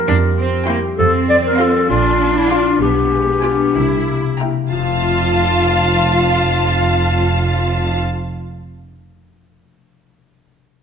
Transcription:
Already playing: F3 G3 C4 A#4
0.07 F2 D4 G4
0.38 C4
0.67 G3 A#3 E4 G5 C6
0.98 F2 F3 C4 A4
1.29 C4 D5
1.46 A#4
1.59 C4 F4 A4 F5 C6
1.89 A#1 A#2 D4 F4
2.20 A#3
2.37 E4
2.50 D4 F4 F5 D6
2.81 B1 B2 B3 G4
3.12 G#3
3.43 D4 F4 G#5 D6
3.75 C2 C3 E4
4.08 A#3
4.40 A#3 E4 G5 A#5
4.71 F1 F2 F3 F4 F5 A5
4.79 A3
4.86 C4
4.93 F4
5.00 C5

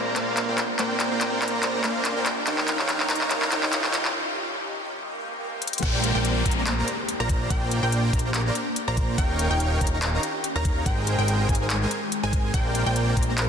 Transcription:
Already playing: A#1 A#3 D4 A#4 C5 D5 A#5, riser
0.16 A#1 A#3 A#4 C5 D5 F5, clap, closed hi-hat
0.37 clap, closed hi-hat
0.48 A#1 A#3 A#4 C5 D5 G5
0.58 clap, closed hi-hat
0.79 A#1 A#3 A#4 C5 D5 G5, clap, closed hi-hat
1.00 clap, closed hi-hat
1.11 A#1 A#3 A#4 C5 D5 G5
1.21 clap, closed hi-hat
1.42 A#1 A#3 A#4 C5 D5 A#5, clap, closed hi-hat
1.48 closed hi-hat
1.63 clap, closed hi-hat
1.84 A#1 A#3 A#4 C5 D5 F5, clap, closed hi-hat
2.05 clap, closed hi-hat
2.16 A#1 A#3 A#4 C5 D5 G5
2.26 clap, closed hi-hat
2.47 D#1 D#3 C#4 D#4 F4 G4 A#4 C#5 F5 G5, clap, closed hi-hat
2.58 clap
2.68 clap, closed hi-hat
2.79 D#1 D#4 A#4 C#5 F5 G5, clap
2.89 clap, closed hi-hat
3.00 clap
3.10 D#1 D#4 A#4 C#5 F5 A#5, clap, closed hi-hat
3.15 closed hi-hat
3.21 clap
3.31 clap, closed hi-hat
3.42 clap
3.52 D#1 D#4 A#4 C#5 F5 G5, clap, closed hi-hat
3.63 clap
3.73 clap, closed hi-hat
3.84 D#1 D#4 A#4 C#5 F5 G5, clap
3.94 clap, closed hi-hat
4.05 clap
4.15 G#3 C4
4.99 swell
5.62 closed hi-hat
5.67 closed hi-hat
5.73 closed hi-hat
5.78 closed hi-hat
5.82 A#1 A#3 D4 G4 A#4 C5 D5 G5, kick, closed hi-hat, crash, downlifter
6.04 closed hi-hat
6.15 A#1 A#3 A#4 C5 D5 G5
6.25 closed hi-hat
6.46 A#1 A#3 A#4 C5 D5 A#5, kick, closed hi-hat
6.51 closed hi-hat
6.67 clap, closed hi-hat
6.88 closed hi-hat
7.09 closed hi-hat
7.20 A#1 A#3 A#4 C5 D5 A#5
7.29 kick, closed hi-hat
7.50 A#1 A#3 A#4 C5 D5 G5, kick, closed hi-hat
7.71 closed hi-hat
7.83 A#1 A#3 A#4 C5 D5 G5
7.92 closed hi-hat
8.13 A#1 A#3 A#4 C5 D5 A#5, kick, closed hi-hat
8.19 closed hi-hat
8.34 clap, closed hi-hat
8.55 closed hi-hat
8.76 closed hi-hat
8.88 A#1 A#3 A#4 C5 D5 A#5
8.97 kick, closed hi-hat
9.18 D#1 D#3 C#4 D#4 F4 G4 A#4 C#5 F5 G5, kick, closed hi-hat
9.39 closed hi-hat
9.51 D#1 D#4 A#4 C#5 F5 G5
9.60 closed hi-hat
9.81 D#1 D#4 A#4 C#5 F5 A#5, kick, closed hi-hat
9.87 closed hi-hat
10.02 clap, closed hi-hat
10.23 closed hi-hat
10.44 closed hi-hat
10.55 D#1 D#4 A#4 C#5 F5 A#5
10.65 kick, closed hi-hat
10.86 G#1 G#3 C4 G#4 A#4 C5 G5, kick, closed hi-hat
11.07 closed hi-hat
11.18 G#1 G#3 G#4 A#4 C5 G5
11.28 closed hi-hat
11.49 G#1 G#3 G#4 A#4 C5 G#5, kick, closed hi-hat
11.55 closed hi-hat
11.70 clap, closed hi-hat
11.91 closed hi-hat
12.12 closed hi-hat
12.23 G#1 G#3 G#4 A#4 C5 G#5
12.33 kick, closed hi-hat
12.54 A#1 A#3 D4 A#4 C5 D5 G5, kick, closed hi-hat
12.75 closed hi-hat
12.86 A#1 A#3 A#4 C5 D5 G5
12.96 closed hi-hat
13.17 A#1 A#3 A#4 C5 D5 A#5, kick, closed hi-hat
13.23 closed hi-hat
13.38 clap, closed hi-hat

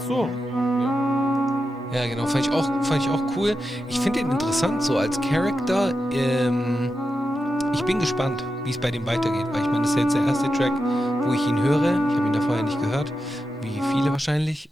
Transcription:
Already playing: B2
0.46 B3
0.86 C#4
2.14 D4
2.55 C#4
3.88 B3
4.28 E4
4.68 D4
5.04 D4
5.14 C#4
5.59 B3
6.94 C#4
7.37 B2 D4
7.82 F#4
9.11 E4
9.45 E4
9.52 D4
10.36 C#4
10.79 B3
11.20 D4
12.55 E4
12.64 D4
12.72 C#4
12.80 D4
13.72 C#4

